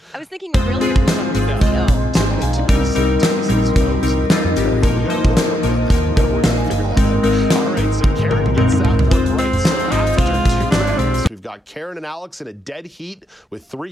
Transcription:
0.54 F1 G#3 C4 F4 G#4 C5, kick, closed hi-hat
0.80 G#3 C4 F4 G#4, closed hi-hat
0.96 F1, kick
1.08 G#3 C4 F4 C5, snare, closed hi-hat
1.34 G#1 G#3 C4 F4 G#4, closed hi-hat
1.61 C2 G#3 C4 F4 D#5, kick, closed hi-hat
1.88 A#1, kick, closed hi-hat
2.15 G#1 G#5 C6, snare, closed hi-hat
2.30 G5 A#5
2.42 B1 F5 G#5, closed hi-hat
2.58 D5 F5
2.68 C2 G3 C4 D#4 G4 A#4 D#5, kick, closed hi-hat
2.95 C2 G3 C4 D#4 A#4, closed hi-hat
3.21 G3 C4 D#4 A#4, snare, closed hi-hat
3.48 A#1 G3 C4 D#4 A#4, closed hi-hat
3.76 C2 G3 C4 D#4 A#4, kick, closed hi-hat
4.02 C2 G3 C4 D#4 A#4, closed hi-hat
4.30 G3 C4 D#4 F4, snare, closed hi-hat
4.45 F2
4.56 G#1 G3 C4 D#4 G4, closed hi-hat
4.72 A1
4.82 A#1 F3 A#3 D#4 F4 A#4, kick, closed hi-hat
5.09 F3 A#3 D#4 C5, closed hi-hat
5.25 A#1, kick
5.35 F3 A#3 D#4 A#4, snare, closed hi-hat
5.63 A#1 F3 A#3 D#4 A#4, closed hi-hat
5.89 D#2 F3 A#3 D#4 A#4, kick, closed hi-hat
6.16 C2 F3 A#3 D#4 A#4, kick, closed hi-hat
6.44 A#1 D5 F5, snare, closed hi-hat
6.58 F5 G#5
6.71 G1, closed hi-hat
6.84 G5 A#5
6.96 G#1 G#3 C4 D#4 G#4 A#4, kick, closed hi-hat
7.23 G#1 G#3 C4 D#4 A#4, closed hi-hat
7.49 G#3 C4 D#4 A#4, snare, closed hi-hat
7.76 G#1 G#3 C4 D#4 A#4, closed hi-hat
8.02 G#3 C4 D#4 A#4, kick, high tom
8.19 G#2, high tom
8.30 G#1 G#3 C4 D#4 A#4, mid tom
8.46 C2, mid tom
8.57 A#1 G#3 C4 D#4 A#4, mid tom
8.72 mid tom
8.84 G#1 G#3 C4 D#4 A#4, floor tom
8.99 C2, floor tom
9.11 F1 G#3 C4 F4 G#4 C5, kick, closed hi-hat
9.26 closed hi-hat
9.37 G#3 C4 F4 C5, closed hi-hat
9.53 F1, closed hi-hat
9.64 G#3 C4 F4 C5, snare
9.80 closed hi-hat
9.91 G#1 G#3 C4 D#4 F4 C5, closed hi-hat
10.07 closed hi-hat
10.17 C2 G#3 C4 F4 C5, kick, closed hi-hat
10.34 closed hi-hat
10.44 A#1 G#3 C4 F4 G#4, kick, closed hi-hat
10.60 closed hi-hat
10.71 G#1 G#3 C4 D4 F4 G#4, snare
10.87 closed hi-hat
10.98 B1 G#3 C4 F4 G4, closed hi-hat
11.14 closed hi-hat

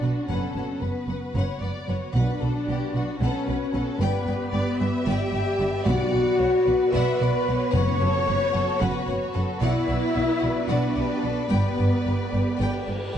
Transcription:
Already playing: B3 D4 F#4 B4 D5 F#5, sub drop
0.02 B1 B2 B4 F#5
0.26 F#1 F#2 C#4 A4 B4 C#5 F#5
0.54 F#1 F#2 B4 F#5
0.80 F#1 F#2 B3 B4 F#5
1.08 F#1 F#2 B4 F#5
1.34 F#1 F#2 B4 C#5 F#5
1.61 F#1 F#2 B4 D5 F#5
1.88 F#1 F#2 B4 C#5 F#5
2.13 B1 B2 D4 B4 D5 F#5
2.41 B1 B2 A4 B4 F#5
2.67 B1 B2 G4 B4 F#5
2.93 B1 B2 F#4 B4 F#5
3.20 B1 B2 C#4 A4 B4 C#5 F#5
3.47 B1 B2 B4 F#5
3.73 B1 B2 A4 B4 F#5
3.98 G1 G2 B3 G4 B4 D5 G5
4.03 B3
4.26 G1 G2 D5 G5
4.53 G1 G2 D5 G5
4.79 G1 G2 D5 E5 G5
5.06 G1 G2 G4 D5 G5
5.33 G1 G2 D5 G5
5.59 G1 G2 D5 G5
5.84 B1 B2 F#4 D5 F#5
6.13 B1 B2 D5 F#5
6.38 B1 B2 C#5 D5 F#5
6.66 B1 B2 B4 D5 F#5
6.92 B1 B2 B4 D5 E5 F#5 B5
7.20 B1 B2 D5 F#5
7.47 B1 B2 C#5 D5 F#5
7.71 F#1 F#2 B4 C#5 F#5 C#6
7.99 F#1 F#2 A4 B4 F#5
8.26 F#1 F#2 B4 F#5
8.52 F#1 F#2 A4 B4 F#5
8.80 F#1 F#2 F#4 B4 F#5
9.06 F#1 F#2 B4 C#5 F#5
9.33 F#1 F#2 A4 B4 F#5
9.60 B1 B2 B3 E4 B4 D5 E5 F#5
9.87 B1 B2 D5 F#5
10.13 B1 B2 D5 F#5
10.39 B1 B2 D5 F#5
10.68 B1 B2 D4 F#4 D5 F#5
10.95 B1 B2 G4 D5 F#5
11.21 B1 B2 A4 D5 F#5
11.49 G1 G2 B3 G4 B4 D5 G5, cymbal swell
11.77 G1 G2 D5 G5
12.05 G1 G2 D5 G5
12.32 G1 G2 D5 G5
12.59 G1 G2 D5 G5
12.86 G1 G2 D5 G5
13.13 D5 G5

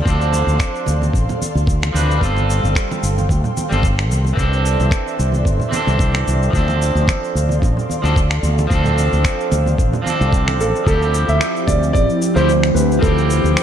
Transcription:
Already playing: A4 D5 F5 C6
0.02 D2 F3 C4, kick
0.07 D4 A4, cabasa
0.21 cabasa
0.33 muted conga, cabasa
0.47 D2, cabasa
0.60 finger snap, kick, cabasa
0.75 cabasa
0.86 D2, muted conga, cabasa
1.02 high conga, cabasa
1.14 A1, kick, cabasa
1.29 muted conga, low conga, cabasa
1.42 high conga, cabasa
1.55 D2, high conga, cabasa
1.67 kick, cabasa
1.83 finger snap, muted conga, cabasa
1.93 D2 F3 C4 D4 B4, high conga, cabasa
2.11 cabasa
2.18 G1 G3 C4, kick
2.22 F4 A4 G5, cabasa
2.36 muted conga, cabasa
2.50 cabasa
2.63 G1, cabasa
2.75 finger snap, kick, cabasa
2.91 muted conga, cabasa
3.03 G1, cabasa
3.18 high conga, cabasa
3.29 D2, kick, muted conga, cabasa
3.44 low conga, cabasa
3.57 high conga, cabasa
3.69 G1 G3 C4 F4 A4, high conga, cabasa
3.83 kick, muted conga, cabasa
3.99 finger snap, cabasa
4.10 C2 D5 E5 C6, high conga, cabasa
4.25 muted conga, cabasa
4.33 C2 E3 C4
4.37 D4 A4, kick, cabasa
4.53 cabasa
4.66 cabasa
4.80 C2, muted conga, cabasa
4.91 finger snap, kick, cabasa
5.08 cabasa
5.19 C2, muted conga, cabasa
5.32 high conga, cabasa
5.45 G1, kick, cabasa
5.60 low conga, cabasa
5.69 E3 C4, high conga
5.73 D4 A4, muted conga, cabasa
5.87 C2, high conga, cabasa
5.99 kick, cabasa
6.14 finger snap, muted conga, cabasa
6.27 C2, high conga, cabasa
6.43 cabasa
6.50 D2 F3 C4 A4 D5 F5, kick
6.55 D4 A4, cabasa
6.68 muted conga, cabasa
6.82 cabasa
6.95 D2, cabasa
7.08 finger snap, kick, muted conga, cabasa
7.24 cabasa
7.35 D2, cabasa
7.49 high conga, cabasa
7.62 A1, kick, muted conga, cabasa
7.77 low conga, cabasa
7.90 high conga, cabasa
8.02 D2 F3 C4 D4 A4, muted conga, high conga, cabasa
8.16 kick, cabasa
8.31 finger snap, cabasa
8.43 D2, high conga, cabasa
8.58 muted conga, cabasa
8.67 D2 F3 C4, kick, cabasa
8.72 D4 A4
8.84 low conga, cabasa
8.98 muted conga, cabasa
9.13 D2, cabasa
9.24 finger snap, kick, cabasa
9.40 cabasa
9.52 D2, muted conga, cabasa
9.66 high conga, cabasa
9.78 A1, kick, cabasa
9.93 muted conga, low conga, cabasa
10.02 F3 C4
10.06 D4 A4, high conga, cabasa
10.20 C2, high conga, cabasa
10.33 kick, cabasa
10.48 finger snap, muted conga, cabasa
10.59 A1 A4, high conga, cabasa
10.76 cabasa
10.84 D2 F3 C4 A4, kick, cabasa
10.88 F3 C4 E4 G4
11.02 cabasa
11.14 cabasa
11.28 D2 E5, cabasa
11.41 finger snap, cabasa
11.56 cabasa
11.67 D2 D5, kick, cabasa
11.83 cabasa
11.93 A1 D5, kick, cabasa
12.10 cabasa
12.22 cabasa
12.35 D2 F3 C4 E4 G4 C5, cabasa
12.49 cabasa
12.63 finger snap, cabasa
12.75 D2 B4, cabasa
12.92 cabasa
12.99 D2 F3 C4 A4, kick
13.04 D4 E4 G4, cabasa
13.18 cabasa
13.30 cabasa
13.44 D2, cabasa
13.57 finger snap, cabasa

